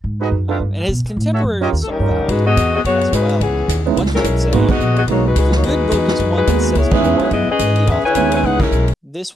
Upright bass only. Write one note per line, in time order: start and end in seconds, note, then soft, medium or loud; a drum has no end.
0.04 0.31 G#2 medium
0.31 0.59 F#2 medium
0.60 0.88 G2 medium
0.88 1.04 B2 medium
1.04 muted upright bass stroke soft
1.17 1.43 A2 medium
1.44 1.71 F#2 medium
1.73 1.88 D#2 medium
1.99 2.11 G2 medium
2.09 2.18 D#2 soft
2.18 2.28 C#2 medium
2.28 2.56 G#2 medium
2.57 2.84 E2 medium
2.84 3.12 F#2 medium
3.12 3.40 G#2 medium
3.40 3.68 C#2 medium
3.68 3.96 D#2 medium
3.96 4.23 C#2 medium
4.24 4.51 B1 medium
4.52 4.68 G#1 medium
4.79 5.07 A#1 medium
5.08 5.35 B1 medium
5.35 5.62 C#2 medium
5.63 5.91 D#2 medium
5.92 6.19 E2 medium
6.19 6.46 F#2 medium
6.47 6.74 D#2 medium
6.75 6.91 C#2 medium
6.91 muted upright bass stroke soft
7.03 7.19 E2 medium
7.20 muted upright bass stroke soft
7.31 7.47 F#2 medium
7.48 muted upright bass stroke soft
7.59 7.87 G#2 medium
7.87 8.03 E2 medium
8.03 muted upright bass stroke soft
8.15 8.43 D#2 medium
8.43 8.71 C#2 medium
8.71 8.94 B1 medium